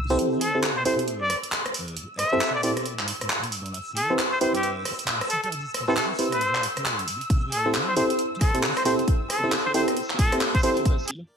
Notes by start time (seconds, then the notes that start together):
Already playing: C2 E6
0.10 C4 E4 G4 A4 C5, closed hi-hat
0.19 E6, closed hi-hat
0.41 A4, open hi-hat
0.55 C4 E4 G4 A4 C5
0.63 clap, closed hi-hat
0.77 C5
0.85 C4 E4 G4 A4 C5, open hi-hat
0.99 closed hi-hat
1.08 closed hi-hat
1.21 D5
1.30 cross-stick, open hi-hat
1.43 closed hi-hat
1.52 clap
1.66 cross-stick, closed hi-hat
1.74 open hi-hat
1.88 closed hi-hat
1.97 closed hi-hat
2.19 E5, cross-stick, open hi-hat
2.32 C4 E4 G4 A4 C5
2.41 clap, closed hi-hat
2.55 D5
2.63 C4 E4 G4 A4 C5 D5, open hi-hat
2.77 cross-stick, closed hi-hat
2.86 closed hi-hat
2.99 clap
3.08 open hi-hat
3.21 cross-stick, closed hi-hat
3.30 clap
3.43 closed hi-hat
3.52 open hi-hat
3.66 closed hi-hat
3.74 closed hi-hat
3.97 A4, open hi-hat
4.10 C4 E4 G4 B4 C5
4.19 clap, closed hi-hat
4.32 C5
4.41 C4 E4 G4 B4 C5, open hi-hat
4.54 G4, closed hi-hat
4.63 closed hi-hat
4.85 cross-stick, open hi-hat
4.99 closed hi-hat
5.08 clap
5.21 cross-stick, closed hi-hat
5.30 A4, open hi-hat
5.43 A4, closed hi-hat
5.52 closed hi-hat
5.74 cross-stick, open hi-hat
5.88 C4 E4 G4 A4 B4 C5
5.96 A4, clap, closed hi-hat
6.19 C4 E4 G4 B4 C5, open hi-hat
6.32 C5, cross-stick, closed hi-hat
6.41 closed hi-hat
6.55 clap
6.63 open hi-hat
6.77 cross-stick, closed hi-hat
6.86 clap
6.99 closed hi-hat
7.08 open hi-hat
7.21 closed hi-hat
7.30 kick, closed hi-hat
7.52 A4, open hi-hat
7.66 C4 E4 G4 A4 C5
7.74 clap, closed hi-hat
7.88 C5
7.96 C4 E4 G4 A4 C5, open hi-hat
8.10 closed hi-hat
8.19 closed hi-hat
8.41 A4, kick, cross-stick, open hi-hat
8.55 C4 E4 G4 A4 C5, closed hi-hat
8.63 clap
8.77 C5, cross-stick, closed hi-hat
8.85 C4 E4 G4 A4 C5, open hi-hat
8.99 closed hi-hat
9.08 kick, closed hi-hat
9.30 A4, cross-stick, open hi-hat
9.44 C4 E4 G4 A4 C5
9.52 clap, closed hi-hat
9.66 C5
9.74 C4 E4 G4 A4 C5, open hi-hat
9.88 cross-stick, closed hi-hat
9.97 closed hi-hat
10.10 clap
10.19 A4, kick, open hi-hat
10.32 C4 E4 G4 A4 C5, cross-stick, closed hi-hat
10.41 clap
10.55 C5, kick, closed hi-hat
10.63 C4 E4 G4 A4 C5, open hi-hat
10.77 closed hi-hat
10.85 kick, closed hi-hat
11.08 A4, open hi-hat